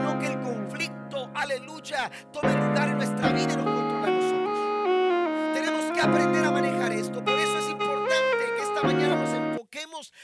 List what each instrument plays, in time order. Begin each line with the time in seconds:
Already playing: grand piano C#3 G#3 C4 D#4 F4, tenor saxophone C4
2.43 grand piano D3 G#3 B3 F4 C#5
2.51 grand piano D5
3.22 grand piano D#3 A#3 C#4 F#4 F5
3.66 tenor saxophone G#4
4.06 tenor saxophone F#4
4.46 tenor saxophone G#4
4.86 tenor saxophone F#4
5.10 tenor saxophone F4
5.27 tenor saxophone D#4
5.67 tenor saxophone D#4
5.91 tenor saxophone F4
6.02 grand piano C#3 G#3 C4 D#4 E4
6.13 grand piano F4
7.27 tenor saxophone G#4
7.80 tenor saxophone G#4
8.06 tenor saxophone C5
8.33 tenor saxophone A#4
8.60 tenor saxophone G#4
8.83 grand piano D#3 A#3 C#4 F4 F#4, tenor saxophone F#4
9.13 tenor saxophone D#4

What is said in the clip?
no que el conflicto, aleluya, tome lugar en nuestra vida y nos controle a nosotros. Tenemos que aprender a manejar esto. Por eso es importante que esta mañana nos enfoquemos